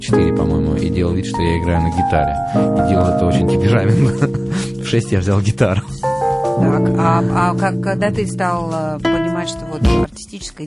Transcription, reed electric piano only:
0.00 0.13 D#4 medium
0.00 0.11 A#4 medium
0.08 2.49 A#2 medium
0.08 2.50 G#3 soft
0.12 2.51 C4 medium
0.12 2.53 D#4 medium
0.17 2.54 A#4 medium
1.34 1.72 A#5 medium
1.75 1.96 G#5 medium
1.98 2.14 G5 medium
2.15 2.53 F5 medium
2.53 3.35 A#2 medium
2.53 3.36 G#3 medium
2.53 3.36 C4 medium
2.53 3.37 D#4 medium
2.53 2.77 D#5 medium
2.58 3.38 A#4 medium
2.79 2.95 F5 medium
2.96 3.34 D#5 medium
3.32 6.55 C3 medium
3.32 6.56 G3 medium
3.37 6.57 D4 medium
3.37 5.77 F4 medium
3.42 3.46 A4 medium
3.48 5.81 A#4 medium
6.03 6.20 C5 medium
6.03 6.20 A5 medium
6.21 6.43 A#4 medium
6.21 6.42 G5 medium
6.44 6.82 F4 soft
6.44 6.82 D5 medium
6.57 9.79 B2 medium
6.57 9.80 F#3 medium
6.61 9.81 C#4 medium
6.61 9.82 E4 medium
6.66 6.71 G#4 medium
6.72 9.87 A4 medium
9.81 10.04 A#2 medium
9.81 10.04 G#3 medium
9.86 10.04 C4 medium
9.86 9.94 D4 soft
9.90 10.04 A#4 medium
9.94 10.04 D#4 medium

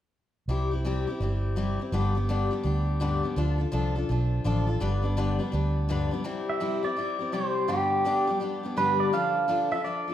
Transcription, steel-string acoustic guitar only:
0.49 0.71 C3 medium
0.49 0.71 G3 medium
0.49 0.71 C4 medium
0.49 0.72 E4 medium
0.49 0.70 G4 medium
0.71 0.85 C4 soft
0.71 0.85 E4 soft
0.71 0.84 G4 medium
0.85 1.07 C3 medium
0.85 1.07 G3 medium
0.85 1.08 C4 medium
0.85 1.07 E4 medium
0.85 1.06 G4 medium
1.07 1.21 C4 soft
1.07 1.21 E4 soft
1.07 1.20 G4 medium
1.21 1.56 G3 medium
1.21 1.56 C4 medium
1.21 1.57 E4 medium
1.21 1.57 G4 medium
1.56 1.79 C3 medium
1.56 1.79 G3 medium
1.56 1.79 C4 medium
1.56 1.80 E4 medium
1.56 1.78 G4 medium
1.80 1.93 C4 soft
1.80 1.93 E4 soft
1.80 1.92 G4 soft
1.92 2.15 G2 medium
1.92 2.15 D3 medium
1.92 2.16 G3 medium
1.92 2.16 B3 medium
1.92 2.15 D4 medium
1.92 2.14 G4 medium
2.15 2.28 G3 soft
2.15 2.29 B3 soft
2.15 2.29 D4 soft
2.15 2.28 G4 medium
2.29 2.52 G2 medium
2.29 2.52 D3 medium
2.29 2.52 G3 medium
2.29 2.52 B3 medium
2.29 2.50 D4 medium
2.29 2.50 G4 medium
2.51 2.62 G3 soft
2.51 2.64 B3 soft
2.51 2.64 D4 medium
2.51 2.64 G4 soft
2.63 3.00 G3 medium
2.63 3.01 B3 medium
2.63 3.01 D4 medium
2.63 3.01 G4 medium
3.00 3.23 G2 medium
3.00 3.23 D3 medium
3.00 3.23 G3 medium
3.00 3.24 B3 medium
3.00 3.23 D4 medium
3.00 3.22 G4 medium
3.23 3.37 G3 soft
3.23 3.37 B3 soft
3.23 3.37 D4 soft
3.23 3.36 G4 soft
3.36 3.59 D3 medium
3.36 3.60 F3 medium
3.36 3.60 D4 medium
3.36 3.59 F4 medium
3.36 3.57 A4 medium
3.58 3.72 D4 soft
3.58 3.72 F4 medium
3.58 3.72 A4 medium
3.72 3.95 D3 medium
3.72 3.95 F3 medium
3.72 3.96 D4 medium
3.72 3.96 F4 medium
3.72 3.94 A4 medium
3.96 4.09 D4 soft
3.96 4.09 F4 soft
3.96 4.09 A4 medium
4.09 4.44 F3 medium
4.09 4.45 D4 medium
4.09 4.45 F4 medium
4.09 4.45 A4 medium
4.44 4.67 D3 medium
4.44 4.68 F3 medium
4.44 4.68 D4 medium
4.44 4.67 F4 medium
4.44 4.66 A4 medium
4.67 4.81 D4 soft
4.67 4.81 F4 soft
4.67 4.80 A4 soft
4.80 5.03 G2 medium
4.80 5.04 D3 medium
4.80 5.04 G3 medium
4.80 5.04 B3 medium
4.80 5.02 D4 medium
4.80 5.01 B4 medium
5.02 5.16 G3 soft
5.02 5.17 B3 soft
5.02 5.17 D4 soft
5.02 5.16 B4 soft
5.17 5.40 G2 medium
5.17 5.40 D3 medium
5.17 5.40 G3 medium
5.17 5.40 B3 medium
5.17 5.38 D4 medium
5.17 5.38 B4 medium
5.39 5.51 G3 soft
5.39 5.52 B3 soft
5.39 5.53 D4 medium
5.39 5.52 B4 medium
5.52 5.88 G3 medium
5.52 5.89 B3 medium
5.52 5.90 D4 medium
5.52 5.90 B4 medium
5.89 6.12 G2 medium
5.89 6.12 D3 medium
5.89 6.12 G3 medium
5.89 6.12 B3 medium
5.89 6.11 D4 medium
5.89 6.10 B4 medium
6.11 6.23 G3 soft
6.11 6.24 B3 soft
6.11 6.25 D4 medium
6.11 6.25 B4 soft
6.24 6.59 C3 medium
6.24 6.60 G3 medium
6.24 6.60 C4 medium
6.24 6.61 E4 medium
6.24 6.62 G4 medium
6.60 6.84 C3 medium
6.60 6.84 G3 medium
6.60 6.84 C4 medium
6.60 6.83 E4 medium
6.60 6.81 G4 medium
6.83 6.96 C4 soft
6.83 6.97 E4 soft
6.83 6.97 G4 soft
6.97 7.20 G3 soft
6.97 7.20 C4 soft
6.97 7.19 E4 medium
6.97 7.18 G4 medium
7.19 7.32 C4 soft
7.19 7.33 E4 soft
7.19 7.33 G4 soft
7.32 7.68 C3 medium
7.32 7.67 G3 medium
7.32 7.69 C4 medium
7.32 7.69 E4 medium
7.32 7.68 G4 medium
7.68 8.03 G2 medium
7.68 8.04 D3 medium
7.68 8.04 G3 medium
7.68 8.05 B3 medium
7.68 8.06 D4 medium
7.68 8.06 G4 medium
8.04 8.28 G2 medium
8.04 8.28 D3 medium
8.04 8.28 G3 medium
8.04 8.28 B3 medium
8.04 8.28 D4 medium
8.04 8.26 G4 medium
8.27 8.39 G3 soft
8.27 8.40 B3 soft
8.27 8.41 D4 soft
8.27 8.41 G4 medium
8.40 8.64 G3 medium
8.40 8.64 B3 medium
8.40 8.63 D4 medium
8.40 8.62 G4 medium
8.63 8.76 G3 soft
8.63 8.77 B3 soft
8.63 8.77 D4 soft
8.63 8.77 G4 soft
8.77 9.13 G2 medium
8.77 9.12 D3 medium
8.77 9.13 G3 medium
8.77 9.13 B3 medium
8.77 9.14 D4 medium
8.77 9.14 G4 medium
9.13 9.47 D3 medium
9.13 9.48 F3 medium
9.13 9.49 D4 medium
9.13 9.48 F4 medium
9.13 9.49 A4 medium
9.48 9.72 D3 medium
9.48 9.72 F3 medium
9.48 9.72 D4 medium
9.48 9.72 F4 medium
9.48 9.70 A4 medium
9.71 9.85 D4 soft
9.71 9.85 F4 soft
9.71 9.85 A4 soft
9.85 10.08 F3 soft
9.85 10.09 D4 medium
9.85 10.08 F4 soft
9.85 10.07 A4 medium
10.08 10.14 D4 soft
10.08 10.14 F4 soft
10.08 10.14 A4 soft

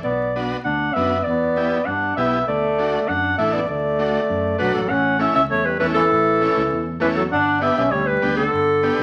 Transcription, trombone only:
0.04 0.36 B3 medium
0.65 0.96 D4 medium
0.95 1.26 B3 medium
1.26 1.87 B3 medium
1.86 2.16 D4 medium
2.17 2.45 B3 medium
2.46 3.10 A3 medium
3.08 3.37 D4 medium
3.38 3.55 A3 medium
3.53 3.68 B3 medium
3.69 4.56 A3 medium
4.60 4.74 F#3 medium
4.74 4.90 F#3 medium
4.88 5.19 C#4 loud
5.19 5.34 C#4 medium
5.34 5.41 C#4 medium
5.50 5.67 A3 medium
5.65 5.79 G3 medium
5.80 5.87 E3 medium
5.96 6.84 E3 medium
7.01 7.08 E3 medium
7.16 7.23 F#3 medium
7.32 7.60 D4 loud
7.62 7.76 B3 medium
7.78 7.92 C#4 medium
7.91 8.06 G3 medium
8.06 8.36 G3 medium
8.36 9.02 D3 medium

